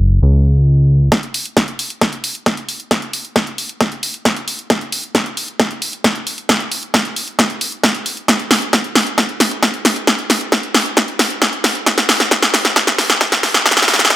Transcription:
Already playing: analog synth bass F#1
0.22 analog synth bass C#2
1.12 kick, snare, closed hi-hat
1.23 closed hi-hat
1.34 open hi-hat
1.46 closed hi-hat
1.57 kick, snare, closed hi-hat
1.68 closed hi-hat
1.79 open hi-hat
1.90 closed hi-hat
2.01 kick, snare, closed hi-hat
2.13 closed hi-hat
2.24 open hi-hat
2.35 closed hi-hat
2.46 kick, snare, closed hi-hat
2.57 closed hi-hat
2.69 open hi-hat
2.80 closed hi-hat
2.91 kick, snare, closed hi-hat
3.02 closed hi-hat
3.13 open hi-hat
3.25 closed hi-hat
3.36 kick, snare, closed hi-hat
3.47 closed hi-hat
3.58 open hi-hat
3.69 closed hi-hat
3.81 kick, snare, closed hi-hat
3.92 closed hi-hat
4.03 open hi-hat
4.14 closed hi-hat
4.25 kick, snare, closed hi-hat
4.36 closed hi-hat
4.48 open hi-hat
4.59 closed hi-hat
4.70 kick, snare, closed hi-hat
4.81 closed hi-hat
4.92 open hi-hat
5.04 closed hi-hat
5.15 kick, snare, closed hi-hat
5.26 closed hi-hat
5.37 open hi-hat
5.48 closed hi-hat
5.60 kick, snare, closed hi-hat
5.71 closed hi-hat
5.82 open hi-hat
5.93 closed hi-hat
6.04 kick, snare, closed hi-hat
6.16 closed hi-hat
6.27 open hi-hat
6.38 closed hi-hat
6.49 kick, snare, closed hi-hat
6.60 closed hi-hat
6.72 open hi-hat
6.83 closed hi-hat
6.94 kick, snare, closed hi-hat
7.05 closed hi-hat
7.16 open hi-hat
7.28 closed hi-hat
7.39 kick, snare, closed hi-hat
7.50 closed hi-hat
7.61 open hi-hat
7.72 closed hi-hat
7.84 kick, snare, closed hi-hat
7.95 closed hi-hat
8.06 open hi-hat
8.17 closed hi-hat
8.28 kick, snare, closed hi-hat
8.40 closed hi-hat
8.51 snare, open hi-hat
8.62 closed hi-hat
8.73 kick, snare, closed hi-hat
8.84 closed hi-hat
8.95 snare, open hi-hat
9.07 closed hi-hat
9.18 kick, snare, closed hi-hat
9.29 closed hi-hat
9.40 snare, open hi-hat
9.51 closed hi-hat
9.63 kick, snare, closed hi-hat
9.74 closed hi-hat
9.85 snare, open hi-hat
9.96 closed hi-hat
10.07 kick, snare, closed hi-hat
10.19 closed hi-hat
10.30 snare, open hi-hat
10.41 closed hi-hat
10.52 kick, snare, closed hi-hat
10.63 closed hi-hat
10.75 snare, open hi-hat
10.86 closed hi-hat
10.97 kick, snare, closed hi-hat
11.08 closed hi-hat
11.19 snare, open hi-hat
11.30 closed hi-hat
11.42 kick, snare, closed hi-hat
11.53 closed hi-hat
11.64 snare, open hi-hat
11.75 closed hi-hat
11.86 kick, snare, closed hi-hat
11.98 snare, closed hi-hat
12.09 snare, open hi-hat
12.20 snare, closed hi-hat
12.31 kick, snare, closed hi-hat
12.43 snare, closed hi-hat
12.54 snare, open hi-hat
12.65 snare, closed hi-hat
12.76 kick, snare, closed hi-hat
12.87 snare, closed hi-hat
12.98 snare, open hi-hat
13.10 snare, closed hi-hat
13.21 kick, snare, closed hi-hat
13.32 snare, closed hi-hat
13.43 snare, open hi-hat
13.54 snare
13.66 kick, snare, closed hi-hat
13.71 snare
13.77 snare, closed hi-hat
13.82 snare
13.88 snare, open hi-hat
13.94 snare
13.99 snare, closed hi-hat
14.05 snare
14.10 kick, snare, closed hi-hat

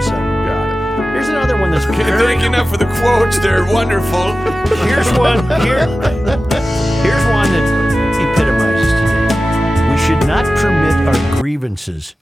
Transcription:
Already playing: fingered electric bass F#1, grand piano C#3 A3 C#4 E4 F#4, flugelhorn B4
0.06 grand piano A3 C#4 E4 A4, flugelhorn A4
0.97 grand piano A3 C#4 E4 F#4, flugelhorn G#4
1.43 fingered electric bass C#2
1.89 grand piano A3 C#4 E4 A4, flugelhorn F#4
2.35 fingered electric bass E1
2.80 fingered electric bass F#1, grand piano F#3 A3 B3 D4 F#4, flugelhorn G#4
3.49 fingered electric bass F#1
3.72 grand piano A3 B3 D4 E4, flugelhorn F#4
4.64 fingered electric bass E1, grand piano B2 G#3 B3 E4 G#4, snare
4.89 snare
5.10 fingered electric bass B1, high tom
5.34 high tom
5.58 grand piano G#3 B3 E4 B4, mid tom
5.81 mid tom
6.05 fingered electric bass B1, floor tom
6.28 floor tom
6.51 fingered electric bass A1, steel-string acoustic guitar A2, cello section C#3 C#4, grand piano C#3 E3 A3 C#4 E4 A4, kick, floor tom, crash, shaker
6.75 shaker
6.99 flugelhorn C#5
7.21 fingered electric bass G#1, shaker
7.44 grand piano A3 C#4 E4 A4, steel-string acoustic guitar A3 C#4 A4, snare, shaker
7.66 shaker
7.90 flugelhorn B4, floor tom, shaker
8.13 shaker
8.36 cello section E3 E4, grand piano A3 C#4 E4 A4, steel-string acoustic guitar A3, flugelhorn C#5, kick, floor tom, shaker
8.59 shaker
8.83 fingered electric bass A1, steel-string acoustic guitar C#4, kick, shaker
9.06 floor tom, shaker
9.29 grand piano A3 C#4 E4 A4, steel-string acoustic guitar A3, flugelhorn A4, snare, shaker
9.52 shaker
9.75 fingered electric bass E1, floor tom, shaker
9.99 shaker
10.21 fingered electric bass F#1, steel-string acoustic guitar F#2, grand piano C#3 A3 C#4 F#4 G#4, cello section C#3 C#4, flugelhorn G#4, kick, floor tom, shaker
10.45 shaker
10.90 fingered electric bass E1, shaker
11.13 grand piano A3 C#4 F#4 G#4, steel-string acoustic guitar A3 C#4 G#4, snare, shaker
11.36 shaker

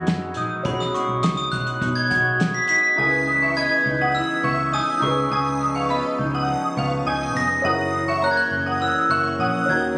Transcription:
Already playing: clean electric guitar E3 D#4 F#4, upright piano B3 D#4 F#4 G#4
0.07 picked electric bass F#2, clean electric guitar G#3, snare, closed hi-hat
0.34 picked electric bass A#1, clean electric guitar D#4, glockenspiel D#6, closed hi-hat
0.63 picked electric bass B1, clean electric guitar B2, upright piano C#4 D#4 F#4, glockenspiel B5, kick, closed hi-hat
0.68 upright piano G#4
0.80 glockenspiel D#6, snare
0.94 clean electric guitar G#3, glockenspiel C#6, closed hi-hat
1.08 picked electric bass B1
1.23 picked electric bass C#2, clean electric guitar D#4, glockenspiel D#6, snare, closed hi-hat
1.37 glockenspiel D#6, closed hi-hat
1.52 picked electric bass B1, clean electric guitar G#3, glockenspiel F#6, kick, closed hi-hat
1.67 closed hi-hat
1.81 picked electric bass B2, clean electric guitar D#4, kick, closed hi-hat
1.96 glockenspiel G#6
2.10 picked electric bass B1, clean electric guitar F#4, glockenspiel G#6, kick, closed hi-hat
2.40 clean electric guitar G#3, snare, closed hi-hat
2.54 glockenspiel B6
2.68 clean electric guitar D#4, glockenspiel B6, closed hi-hat
2.96 picked electric bass C#2, clean electric guitar C#3, upright piano D#4 E4 G#4, synth bell G#5 D#6
3.01 upright piano A#4
3.07 upright piano B4
3.27 clean electric guitar E3
3.42 synth bell E5 C#6
3.57 clean electric guitar B3, synth bell D#5 B5, glockenspiel G#6
3.86 picked electric bass C#2, clean electric guitar D#4
4.01 synth bell F#5 D#6
4.15 clean electric guitar E3, glockenspiel E6
4.43 picked electric bass C#2, clean electric guitar B3, synth bell E5 C#6
4.72 clean electric guitar D#4, synth bell G#5 D#6, glockenspiel D#6
5.00 picked electric bass C#2, clean electric guitar C#3, upright piano D#4 F4 G#4, glockenspiel C#6
5.05 upright piano B4
5.31 picked electric bass C#2, clean electric guitar C#3, synth bell G#5 D#6
5.61 clean electric guitar F3
5.75 synth bell F5 C#6
5.90 clean electric guitar B3, synth bell D#5 B5
6.19 picked electric bass C#2, clean electric guitar D#4
6.35 synth bell F#5 D#6
6.48 clean electric guitar F3
6.76 picked electric bass C#2, clean electric guitar B3, synth bell F5 C#6
7.06 picked electric bass C#2, clean electric guitar D#4, synth bell G#5 D#6
7.35 picked electric bass F1, clean electric guitar B3, glockenspiel A#6
7.62 picked electric bass F#1, clean electric guitar F#2, upright piano C#4 E4 G#4, synth bell F#5 D#6
7.67 upright piano A#4
7.94 clean electric guitar E3
8.08 synth bell E5 C#6
8.22 clean electric guitar A#3, synth bell C#5 A#5, glockenspiel F#6
8.31 glockenspiel G#6
8.37 glockenspiel F#6
8.51 picked electric bass F#1, clean electric guitar C#4
8.66 synth bell F#5 D#6
8.80 clean electric guitar E3, glockenspiel E6
9.09 picked electric bass F#1, clean electric guitar A#3, synth bell E5 C#6, glockenspiel F#6
9.39 picked electric bass A#1, clean electric guitar C#4, synth bell F#5 D#6
9.66 picked electric bass D#2, clean electric guitar D#3, upright piano C#4 D#4 F#4, glockenspiel G#6
9.71 upright piano A#4

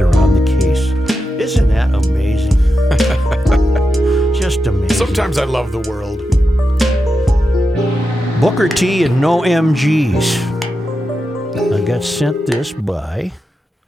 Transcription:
Already playing: 808-style bass F1, fm electric piano A#4 C5 D#5
0.12 808-style bass C2, fm electric piano C3 C4 D#4, kick, closed hi-hat
0.16 fm electric piano A#4
0.61 closed hi-hat
1.08 snare, closed hi-hat
1.56 808-style bass C2, kick, closed hi-hat
2.03 closed hi-hat
2.51 808-style bass C2, kick, closed hi-hat
2.78 fm electric piano D5
2.99 fm electric piano C5, snare, closed hi-hat
3.26 fm electric piano A#4
3.45 808-style bass C2, fm electric piano D#4 F4, kick, closed hi-hat
3.50 fm electric piano G#4
3.94 closed hi-hat
4.42 closed hi-hat
4.89 snare, closed hi-hat
5.37 closed hi-hat
5.84 closed hi-hat
6.32 808-style bass C2, kick, closed hi-hat
6.59 fm electric piano D5
6.80 fm electric piano C5, snare, closed hi-hat
7.06 fm electric piano A#4
7.27 808-style bass C2, fm electric piano G#4, kick, closed hi-hat
7.54 fm electric piano F4
7.74 fm electric piano A#2 F3 C4 D4 G4, downlifter
7.78 fm electric piano G#4
8.71 finger snap
10.12 fm electric piano A#2 F3 C4 D4 G4
10.16 fm electric piano A#4
10.62 finger snap
10.88 fm electric piano C5
11.09 fm electric piano D5
11.35 fm electric piano C5
11.55 fm electric piano F3 D#4 G4
11.59 fm electric piano G#4
12.52 finger snap

